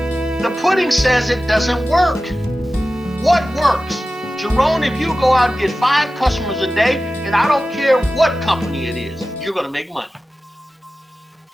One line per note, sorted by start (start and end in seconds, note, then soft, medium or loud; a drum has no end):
0.00 0.35 C#2 loud
0.00 1.25 E3 medium
0.00 0.68 B3 medium
0.00 0.10 E4 medium
0.00 2.45 E4 loud
0.00 0.39 G#4 medium
0.11 0.95 E4 medium
0.11 tambourine loud
0.39 0.95 G#4 medium
0.39 snare medium
0.39 ride medium
0.39 tambourine soft
0.54 tambourine medium
0.69 0.95 B3 medium
0.98 2.11 C#2 loud
0.98 1.27 C#3 medium
0.98 2.15 G#4 medium
0.98 kick loud
0.98 ride medium
0.98 tambourine loud
1.13 tambourine soft
1.27 2.74 E3 medium
1.43 tambourine medium
1.56 2.45 B3 medium
1.56 snare medium
1.56 ride soft
1.72 tambourine soft
1.86 2.71 E4 medium
1.86 tambourine medium
2.15 2.71 G#4 medium
2.15 snare medium
2.15 ride medium
2.30 2.43 G#1 medium
2.44 2.58 B1 medium
2.44 2.71 B3 medium
2.44 ride soft
2.59 2.72 C#2 medium
2.73 3.88 D2 medium
2.73 4.47 D3 medium
2.73 6.28 F#4 loud
2.73 3.93 A4 medium
2.73 kick medium
2.73 ride medium
2.73 tambourine medium
3.04 4.47 F#3 medium
3.18 tambourine medium
3.32 4.21 C#4 medium
3.32 snare medium
3.32 ride medium
3.47 tambourine soft
3.62 4.47 F#4 medium
3.62 tambourine medium
3.90 4.51 A4 medium
3.90 snare medium
3.90 ride soft
3.90 tambourine soft
4.06 tambourine medium
4.23 4.48 C#4 medium
4.50 5.64 D2 medium
4.50 6.23 D3 medium
4.50 5.69 A4 medium
4.50 kick loud
4.50 ride medium
4.50 tambourine medium
4.80 6.23 F#3 medium
4.95 tambourine medium
5.08 5.97 C#4 medium
5.08 snare medium
5.08 ride medium
5.24 tambourine soft
5.39 6.23 F#4 medium
5.39 tambourine medium
5.68 6.29 A4 medium
5.68 snare medium
5.68 ride medium
5.68 tambourine soft
5.82 tambourine medium
5.97 6.23 C#4 medium
5.97 ride medium
6.26 7.40 E2 loud
6.26 8.00 E2 medium
6.26 6.55 E3 medium
6.26 6.85 A3 medium
6.26 7.14 D4 medium
6.26 9.48 E4 loud
6.26 7.43 E4 medium
6.26 kick loud
6.26 ride medium
6.26 tambourine medium
6.55 8.30 E3 medium
6.70 tambourine medium
6.85 7.73 A3 medium
6.85 snare medium
6.85 ride medium
7.00 tambourine soft
7.14 7.99 D4 medium
7.14 tambourine medium
7.44 8.02 E4 medium
7.44 snare medium
7.44 ride medium
7.44 tambourine soft
7.59 tambourine medium
7.73 8.61 A3 medium
8.01 9.48 E2 medium
8.01 9.16 E2 medium
8.01 9.20 E4 medium
8.01 kick medium
8.01 ride medium
8.01 tambourine loud
8.18 tambourine soft
8.31 9.48 E3 medium
8.48 tambourine medium
8.62 9.48 A3 medium
8.62 snare medium
8.62 ride medium
8.77 tambourine soft
8.90 9.48 D4 medium
8.90 tambourine medium
9.21 9.48 E4 medium
9.21 snare medium
9.21 ride medium
9.36 tambourine medium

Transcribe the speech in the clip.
The pudding says it doesn't work. What works? Jerome, if you go out and get five customers a day, and I don't care what company it is, you're going to make money.